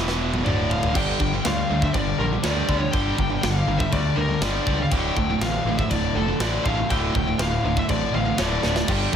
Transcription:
Already playing: picked electric bass E1, distorted electric guitar E2 B2 E3
0.08 snare
0.34 high tom
0.44 picked electric bass D1, distorted electric guitar D2 A2 D3, lead electric guitar D5, mid tom
0.70 lead electric guitar F5, floor tom
0.83 floor tom
0.95 picked electric bass G1, distorted electric guitar G2 D3 G3, lead electric guitar G5, kick, crash
1.20 picked electric bass G1, distorted electric guitar G2 D3, overdriven electric guitar G3, kick
1.33 distorted electric guitar G2 D3
1.45 picked electric bass D2, distorted electric guitar G2 D3, overdriven electric guitar G3, lead electric guitar F5, snare, crash
1.70 picked electric bass D2, distorted electric guitar G2 D3, overdriven electric guitar G3
1.82 distorted electric guitar G2 D3, lead electric guitar E5, kick
1.94 picked electric bass G1, distorted electric guitar G2 D3, overdriven electric guitar G3, lead electric guitar D5, kick, crash
2.18 picked electric bass A#1, distorted electric guitar G2 D3, overdriven electric guitar G3, lead electric guitar A#4
2.32 distorted electric guitar G2 D3
2.44 picked electric bass D2, distorted electric guitar G2 D3 G3, lead electric guitar D5, snare, crash
2.69 picked electric bass D2, distorted electric guitar G2 D3 G3, kick
2.78 distorted electric guitar G2 D3, lead electric guitar C#5
2.91 picked electric bass G1, distorted electric guitar G2 D3 G3, lead electric guitar G5, kick, crash
3.17 picked electric bass G1, distorted electric guitar G2 D3, overdriven electric guitar G3, kick
3.30 distorted electric guitar G2 D3
3.42 picked electric bass G1, distorted electric guitar G2 D3, overdriven electric guitar G3, lead electric guitar F5, snare, crash
3.67 picked electric bass G1, distorted electric guitar G2 D3, overdriven electric guitar G3
3.79 distorted electric guitar G2 D3, lead electric guitar E5, kick
3.92 picked electric bass D2, distorted electric guitar G2 D3, overdriven electric guitar G3, lead electric guitar D5, kick, crash
4.16 picked electric bass D2, distorted electric guitar G2 D3, overdriven electric guitar G3, lead electric guitar A#4
4.28 distorted electric guitar G2 D3
4.41 picked electric bass G1, distorted electric guitar G2 D3 G3, lead electric guitar D5, snare, crash
4.66 picked electric bass C#2, distorted electric guitar G2 D3 G3, kick
4.79 distorted electric guitar G2 D3, lead electric guitar F5
4.90 picked electric bass D1, distorted electric guitar D2 A2 D3, lead electric guitar G5, kick, crash
5.17 picked electric bass D1, distorted electric guitar D2 A2, overdriven electric guitar D3, kick
5.30 distorted electric guitar D2 A2
5.41 picked electric bass A1, distorted electric guitar D2 A2, overdriven electric guitar D3, lead electric guitar F5, snare, crash
5.65 picked electric bass A1, distorted electric guitar D2 A2, overdriven electric guitar D3
5.78 distorted electric guitar D2 A2, lead electric guitar E5, kick
5.91 picked electric bass D1, distorted electric guitar D2 A2, overdriven electric guitar D3, lead electric guitar D5, kick, crash
6.15 picked electric bass F1, distorted electric guitar D2 A2, overdriven electric guitar D3, lead electric guitar A4
6.29 distorted electric guitar D2 A2
6.40 picked electric bass A1, distorted electric guitar D2 A2 D3, lead electric guitar D5, snare, crash
6.65 picked electric bass A1, distorted electric guitar D2 A2 D3, lead electric guitar F5, kick
6.78 distorted electric guitar D2 A2
6.89 picked electric bass D1, distorted electric guitar D2 A2 D3, lead electric guitar G5, kick, crash
7.15 picked electric bass D1, distorted electric guitar D2 A2, overdriven electric guitar D3, kick
7.27 distorted electric guitar D2 A2
7.39 picked electric bass D1, distorted electric guitar D2 A2, overdriven electric guitar D3, lead electric guitar F5, snare, crash
7.64 picked electric bass D1, distorted electric guitar D2 A2, overdriven electric guitar D3
7.77 distorted electric guitar D2 A2, lead electric guitar E5, kick
7.88 picked electric bass A1, distorted electric guitar D2 A2, overdriven electric guitar D3, lead electric guitar D5, kick, crash
8.13 picked electric bass A1, distorted electric guitar D2 A2, overdriven electric guitar D3, lead electric guitar F5
8.25 distorted electric guitar D2 A2
8.38 picked electric bass D1, distorted electric guitar D2 A2 D3, lead electric guitar D5, snare, crash
8.63 picked electric bass D1, distorted electric guitar D2 A2 D3, snare
8.75 distorted electric guitar D2 A2, snare
8.86 picked electric bass G1, distorted electric guitar G2 D3 G3, lead electric guitar G5, kick, crash
9.11 distorted electric guitar G2 D3

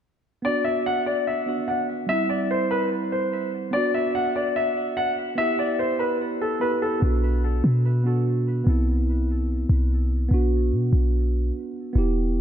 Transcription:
0.42 tine electric piano B3 D4, grand piano D5
0.47 tine electric piano F#4
0.64 grand piano E5
0.86 grand piano F#5
1.06 grand piano D5
1.27 grand piano E5
1.46 tine electric piano B3 D4 F#4
1.68 grand piano F#5
2.06 tine electric piano G3 C4, grand piano E5
2.12 tine electric piano E4
2.29 grand piano D5
2.51 grand piano C5
2.71 grand piano B4
3.12 grand piano C5
3.71 tine electric piano B3 D4, grand piano D5
3.76 tine electric piano F#4
3.94 grand piano E5
4.15 grand piano F#5
4.36 grand piano D5
4.56 grand piano E5
4.97 grand piano F#5
5.35 tine electric piano B3 E4, grand piano E5
5.41 tine electric piano G4
5.59 grand piano D5
5.79 grand piano C5
5.99 grand piano B4
6.41 grand piano A4
6.60 tine electric piano B3 E4 G4, grand piano B4
6.82 grand piano A4
7.00 808-style bass B1, tine electric piano B3 D4
7.05 tine electric piano F#4
7.64 808-style bass B2
8.04 tine electric piano B3 D4 F#4
8.64 808-style bass C2, tine electric piano B3 C4
8.69 tine electric piano E4
9.69 808-style bass C2
10.29 808-style bass B1, tine electric piano B3 D4
10.34 tine electric piano F#4
10.72 808-style bass B2
10.93 808-style bass B1
11.93 808-style bass E1, tine electric piano B3 E4
11.98 tine electric piano G4

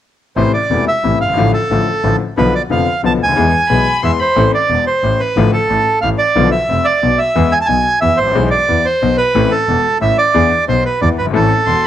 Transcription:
0.36 grand piano A1 A2 C3 E3 A3 E4, double bass A1, bandoneon C5
0.54 bandoneon D5
0.70 grand piano E1 E2 C3 E3 A3 E4, double bass E1
0.88 bandoneon E5
1.04 grand piano A1 A2 C3 E3 A3 E4, double bass A1
1.21 double bass G1, bandoneon F5
1.25 grand piano F#1 G1
1.33 grand piano G#1 D3 F3, double bass A1
1.38 grand piano A1 A2 A3 F4
1.54 bandoneon A4
1.71 double bass A1, grand piano A1 A2 D3 F3 A3 F4
2.04 grand piano A1 A2 D3 F3 A3 F4, double bass A1
2.37 grand piano B1 B2 D3 F3 B3 F4, double bass B1, bandoneon B4
2.55 bandoneon D5
2.70 double bass F1, grand piano F1 F2 D3 F3 B3 F4, bandoneon F5
3.04 double bass B1, grand piano B1 B2 D3 F3 B3 F4, bandoneon A5
3.21 double bass D2, bandoneon G#5
3.25 grand piano C#2 D2
3.32 grand piano D#2
3.36 grand piano E2 E3 G#3 B3 G#4, double bass E2
3.53 violin G#5
3.69 grand piano B1 B2 E3 G#3 B3 G#4, double bass B1, violin B5
4.03 grand piano E2 E3 G#3 B3 G#4, double bass E2, bandoneon E5, violin C6
4.20 bandoneon C5, violin B5
4.36 grand piano A1 A2 E3 A3 C4 A4, double bass A1
4.54 bandoneon D5
4.70 grand piano E1 E2, double bass E1
4.87 bandoneon C5
5.03 double bass A1, grand piano A1 A2
5.20 bandoneon B4
5.37 double bass A1, grand piano A1 A2 D3 F3 A3 F4
5.53 bandoneon A4
5.70 grand piano A1 A2, double bass A1
6.01 double bass A1, grand piano A1 A2, bandoneon F5
6.18 bandoneon D5
6.36 double bass B1, grand piano B1 B2 D3 F3 B3 F4
6.51 bandoneon E5
6.69 grand piano F1 F2, double bass F1
6.85 bandoneon D5
7.03 double bass B1, grand piano B1 B2
7.18 bandoneon E5
7.36 grand piano E2 E3 G#3 B3 G#4, double bass E2
7.52 bandoneon G#5
7.61 bandoneon A5
7.66 grand piano B1 B2, double bass B1, bandoneon G#5
8.01 grand piano E2 E3, double bass E2, bandoneon E5
8.17 double bass A1, bandoneon C5
8.23 grand piano G#1 A1
8.31 grand piano A#1 B2 E3 G#3
8.35 grand piano B1 B3 G#4, double bass B1
8.51 bandoneon D5
8.68 grand piano E2 E3, double bass E2
8.85 bandoneon C5
9.02 grand piano B1 B2, double bass B1
9.17 bandoneon B4
9.34 grand piano A1 A2 E3 A3 C4 A4, double bass A1
9.51 bandoneon A4
9.68 grand piano E1 E2, double bass E1
10.01 grand piano A1 A2, double bass A1, bandoneon E5
10.18 bandoneon D5
10.34 grand piano E2 E3 B3 D4 G#4, double bass E2
10.68 grand piano B1 B2, double bass B1, bandoneon C5
10.85 bandoneon B4
11.02 grand piano E2 E3, double bass E2, bandoneon D5
11.18 grand piano F#1, double bass G1, bandoneon B4
11.26 grand piano G1
11.30 grand piano G#1 A1 A2 E3 A3 C4 A4
11.35 double bass A1, bandoneon A4
11.67 grand piano E1 E2, double bass E1, violin C6

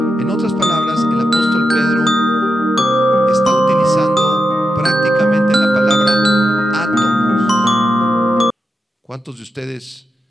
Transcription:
Already playing: harp D#3 A#3 G4 A#4, ambient pad G3 D#4 A#4, glockenspiel D#6
0.61 harp D#3, ambient pad G3 D#4 A#4, glockenspiel D#6
0.96 harp A#3
1.32 harp D#4, glockenspiel F6
1.70 harp G4, glockenspiel G6
2.06 harp A#4, glockenspiel D#6
2.42 harp G4
2.77 harp C3, ambient pad D#3 D#4 C5, glockenspiel D6
3.13 harp G3
3.46 harp C4, glockenspiel C6
3.81 harp D#4
4.16 harp G4, glockenspiel D#6
4.50 harp D#4
4.85 harp C3, ambient pad C3 G#3 D#4, glockenspiel G6
5.19 harp G#3
5.53 harp C4, glockenspiel F6
5.88 harp D#4, glockenspiel D#6
6.07 glockenspiel G6
6.22 harp G#4, glockenspiel F6
6.58 harp D#4
6.93 harp A#2, ambient pad A#4
6.97 glockenspiel D#6
7.29 harp G3
7.49 glockenspiel C6
7.64 harp A#2, ambient pad F3 D4, glockenspiel D6
8.01 harp F3
8.37 harp A#3, glockenspiel D6

